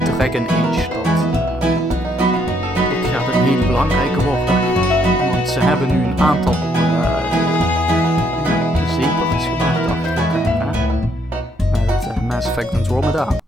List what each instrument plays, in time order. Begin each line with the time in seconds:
Already playing: steel-string acoustic guitar E2, five-string banjo E3 B3 E4
0.07 steel-string acoustic guitar B3 E4, five-string banjo E4, resonator guitar played with a steel bar A4
0.20 upright bass B1, steel-string acoustic guitar B2, five-string banjo E4, resonator guitar played with a steel bar G#4
0.35 five-string banjo E4, resonator guitar played with a steel bar B4
0.48 steel-string acoustic guitar E3 G#3 B3 E4, mandolin B3 E4 B4 G#5, five-string banjo E4, resonator guitar played with a steel bar C#5
0.64 steel-string acoustic guitar B3 E4, five-string banjo E4, resonator guitar played with a steel bar A#4
0.77 upright bass E2, five-string banjo B3, resonator guitar played with a steel bar B4
0.91 five-string banjo E4, resonator guitar played with a steel bar C5
1.04 steel-string acoustic guitar E3 G#3 B3 E4, mandolin B3 E4 B4 G#5, five-string banjo E4, resonator guitar played with a steel bar C#5
1.20 steel-string acoustic guitar B3 E4, five-string banjo E4, resonator guitar played with a steel bar D#5
1.33 upright bass B1, steel-string acoustic guitar B2, five-string banjo B3, resonator guitar played with a steel bar E5
1.48 five-string banjo E3
1.61 steel-string acoustic guitar E3 G#3 B3 E4, mandolin B3 E4 B4 G#5, five-string banjo E4
1.75 steel-string acoustic guitar B3 E4, five-string banjo E4
1.90 upright bass B1, steel-string acoustic guitar B2, five-string banjo B3, fiddle D#4
2.05 five-string banjo D#4
2.18 steel-string acoustic guitar F#3 B3 D#4 F#4, mandolin B3 F#4 D#5 B5, five-string banjo F#4
2.34 five-string banjo B3, steel-string acoustic guitar D#4 F#4, resonator guitar played with a steel bar F4
2.47 upright bass F#1, steel-string acoustic guitar F#2, five-string banjo D#4, resonator guitar played with a steel bar F#4
2.63 five-string banjo A4
2.75 steel-string acoustic guitar F#3 B3 D#4 F#4, mandolin B3 F#4 D#5 B5, five-string banjo F#4
2.91 five-string banjo B3, steel-string acoustic guitar D#4 F#4, resonator guitar played with a steel bar G#4
3.04 upright bass B1, steel-string acoustic guitar B2, five-string banjo B3, resonator guitar played with a steel bar A4
3.20 five-string banjo D#4, resonator guitar played with a steel bar B4
3.32 steel-string acoustic guitar F#3 B3 D#4 F#4, mandolin B3 F#4 D#5 B5, five-string banjo F#4, resonator guitar played with a steel bar D#5
3.48 five-string banjo B3, resonator guitar played with a steel bar C#5
3.61 upright bass F#1, steel-string acoustic guitar F#2, five-string banjo D#4, resonator guitar played with a steel bar D#5
3.76 five-string banjo A4, resonator guitar played with a steel bar C#5
3.90 steel-string acoustic guitar F#3 B3 D#4 F#4, mandolin B3 F#4 D#5 B5, five-string banjo F#4, resonator guitar played with a steel bar B4
4.05 five-string banjo B3, steel-string acoustic guitar D#4 F#4, resonator guitar played with a steel bar A4
4.19 upright bass B1, steel-string acoustic guitar B2, five-string banjo B3, fiddle F#4, resonator guitar played with a steel bar B4
4.34 five-string banjo D#4, resonator guitar played with a steel bar D#4
4.47 steel-string acoustic guitar F#3 B3 D#4 F#4, mandolin B3 F#4 D#5 B5, five-string banjo F#4, resonator guitar played with a steel bar F#4
4.62 steel-string acoustic guitar D#4 F#4, five-string banjo A4, resonator guitar played with a steel bar B4
4.75 upright bass F#1, steel-string acoustic guitar F#2, five-string banjo A3, resonator guitar played with a steel bar C#5
4.83 five-string banjo B3
4.90 five-string banjo F#3, resonator guitar played with a steel bar E5
5.03 steel-string acoustic guitar F#3 B3 D#4 F#4, mandolin B3 F#4 D#5 B5, five-string banjo F#4, resonator guitar played with a steel bar D#5
5.19 five-string banjo D#4, resonator guitar played with a steel bar F#5
5.33 upright bass B1, steel-string acoustic guitar B2, five-string banjo B3
5.48 five-string banjo D#4
5.60 steel-string acoustic guitar F#3 B3 D#4 F#4, mandolin B3 F#4 D#5 B5, five-string banjo F#4
5.75 steel-string acoustic guitar D#4 F#4, five-string banjo A4
5.89 upright bass C#2, steel-string acoustic guitar F#2, five-string banjo B3
6.05 five-string banjo F#3
6.17 upright bass D#2, steel-string acoustic guitar F#3 B3 D#4 F#4, mandolin B3 F#4 D#5 B5, five-string banjo F#4
6.33 five-string banjo D#4
6.46 upright bass E2, steel-string acoustic guitar E2, five-string banjo A3, fiddle G#4
6.53 five-string banjo B3
6.62 five-string banjo E4
6.74 steel-string acoustic guitar E3 G#3 B3 E4, mandolin B3 E4 B4 G#5, five-string banjo B3, resonator guitar played with a steel bar G#5
6.90 five-string banjo E4
7.03 upright bass B1, steel-string acoustic guitar B2, five-string banjo E4, resonator guitar played with a steel bar E5
7.19 five-string banjo E4
7.31 steel-string acoustic guitar E3 G#3 B3 E4, mandolin B3 E4 B4 G#5, five-string banjo E4
7.47 five-string banjo E4
7.60 upright bass E2, steel-string acoustic guitar E2, five-string banjo B3
7.76 five-string banjo E4
7.88 steel-string acoustic guitar E3 G#3 B3 E4, mandolin B3 E4 B4 G#5, five-string banjo E4
8.04 five-string banjo B3
8.18 upright bass B1, steel-string acoustic guitar B2, five-string banjo E4
8.33 five-string banjo E4
8.45 steel-string acoustic guitar E3 G#3 B3 E4, mandolin B3 E4 B4 G#5, five-string banjo B3
8.62 five-string banjo E4
8.74 upright bass E2, steel-string acoustic guitar E2, five-string banjo B3, fiddle E4
8.89 five-string banjo E4
9.02 steel-string acoustic guitar E3 G#3 B3 E4, mandolin B3 E4 B4 G#5, five-string banjo E4, resonator guitar played with a steel bar B5
9.17 five-string banjo B3, steel-string acoustic guitar B3 E4
9.31 upright bass B1, steel-string acoustic guitar B2, five-string banjo E4, resonator guitar played with a steel bar G#5
9.47 five-string banjo E4
9.59 steel-string acoustic guitar E3 G#3 B3 E4, mandolin B3 E4 B4 G#5, five-string banjo B3, resonator guitar played with a steel bar C#5
9.75 steel-string acoustic guitar B3 E4, five-string banjo E4, resonator guitar played with a steel bar A#4
9.88 upright bass E2, steel-string acoustic guitar E2, five-string banjo B3, resonator guitar played with a steel bar B4
10.04 five-string banjo E4, resonator guitar played with a steel bar C5
10.16 steel-string acoustic guitar E3 G#3 B3 E4, mandolin B3 E4 B4 G#5, five-string banjo E4, resonator guitar played with a steel bar C#5
10.31 steel-string acoustic guitar B3 E4, five-string banjo E4, resonator guitar played with a steel bar D#5
10.45 upright bass D#2, steel-string acoustic guitar G#2, five-string banjo B3, resonator guitar played with a steel bar E5
10.60 five-string banjo E3
10.73 upright bass C#2, steel-string acoustic guitar A2, mandolin B3 E4 B4 G#5, five-string banjo E4
10.90 five-string banjo E4
11.03 upright bass B1
11.32 five-string banjo B3 D#4 F#4
11.59 upright bass F#1, steel-string acoustic guitar D#5
11.75 steel-string acoustic guitar E5
11.88 five-string banjo B3 D#4 F#4, steel-string acoustic guitar F#5
12.02 steel-string acoustic guitar G5
12.15 upright bass B1, steel-string acoustic guitar F#5
12.31 steel-string acoustic guitar D#5
12.45 five-string banjo B3 D#4 F#4, steel-string acoustic guitar B4
12.61 steel-string acoustic guitar C#5
12.73 upright bass F#1, steel-string acoustic guitar D#5
12.89 steel-string acoustic guitar B4
13.02 five-string banjo B3 D#4 F#4, steel-string acoustic guitar A4
13.18 steel-string acoustic guitar C#5
13.30 upright bass B1, steel-string acoustic guitar D#5